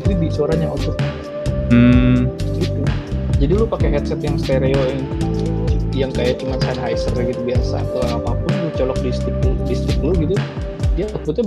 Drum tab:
HH |xxxxxxxxxxxxxxxx|xxxxxxxxxxxxxxxx|xxxxxxxxxxxxxxxx|
SD |----o-------o---|----o-------o---|----o-------o---|
BD |o-------o-----o-|o-------o-------|o-------o-o---o-|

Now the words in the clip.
3D suaranya outputnya Hmm, gitu. Jadi lu pakai headset yang stereo yang yang kayak cuman Sennheiser gitu biasa atau apa pun lu colok di stick lu, di stick lu gitu dia outputnya